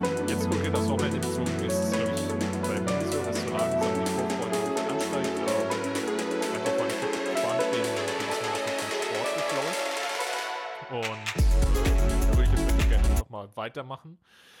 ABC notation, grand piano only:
X:1
M:4/4
L:1/8
Q:1/4=127
K:F#m
V:1 name="Grand piano"
B3 A B2 z c | c3 B d2 z e | A3 G A2 z c | B3 A c2 z e |
B3 A c2 z d | c3 B z4 | z8 |]